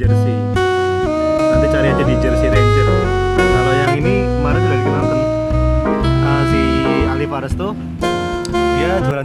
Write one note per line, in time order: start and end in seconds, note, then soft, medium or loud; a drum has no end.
0.03 0.52 G#2 medium
0.08 0.53 B3 medium
0.54 1.03 F#2 medium
0.54 1.08 F#4 loud
1.03 1.34 D#2 medium
1.03 1.38 D#4 medium
1.36 1.91 D#4 medium
1.36 muted upright bass stroke soft
1.53 2.02 C#2 medium
1.86 2.50 F#3 medium
1.86 2.50 B3 medium
1.86 2.08 C#4 medium
1.86 2.50 F4 medium
1.86 2.50 A#4 medium
1.86 2.50 C#5 medium
2.03 2.51 B1 medium
2.03 2.55 D#4 loud
2.52 3.01 G#1 medium
2.52 3.06 G#4 loud
2.87 3.01 F#3 medium
2.87 3.02 B3 medium
2.87 3.02 F4 medium
2.87 3.02 A#4 medium
2.87 3.02 C#5 medium
3.02 3.51 F#1 medium
3.02 3.36 F#4 medium
3.36 3.51 F#3 medium
3.36 3.51 B3 medium
3.36 3.51 F4 medium
3.36 3.83 F#4 loud
3.36 3.52 A#4 medium
3.36 3.52 C#5 medium
3.51 4.00 A#1 medium
3.87 3.94 F4 medium
4.01 4.50 B1 medium
4.01 4.55 B3 medium
4.51 4.99 G#1 medium
4.51 5.01 F#4 medium
4.85 5.00 D#3 medium
4.85 5.00 G#3 medium
4.85 5.00 C#4 medium
4.85 5.00 F#4 medium
4.85 5.00 A#4 medium
5.00 5.49 A#1 medium
5.00 5.48 D#4 medium
5.50 5.81 B1 loud
5.50 5.98 D#4 medium
5.83 5.99 G#3 medium
5.83 6.00 C4 medium
5.83 6.00 E4 medium
5.83 6.00 G4 medium
5.83 6.00 A#4 medium
5.83 muted upright bass stroke soft
6.00 6.49 C2 medium
6.00 7.47 E4 medium
6.50 6.81 D2 medium
6.83 6.99 G#3 medium
6.83 6.99 C4 medium
6.83 6.99 E4 medium
6.83 6.99 G4 medium
6.83 6.99 A#4 medium
6.83 muted upright bass stroke soft
7.00 7.48 E2 medium
7.50 7.98 E2 medium
7.99 8.30 F2 medium
7.99 8.76 F3 medium
7.99 8.77 A#3 medium
7.99 8.77 D#4 soft
7.99 8.47 F4 medium
7.99 8.77 G#4 soft
7.99 8.77 C5 medium
8.32 muted upright bass stroke soft
8.49 8.97 D2 medium
8.53 9.02 F4 loud
8.99 9.11 C2 medium
8.99 9.11 C4 medium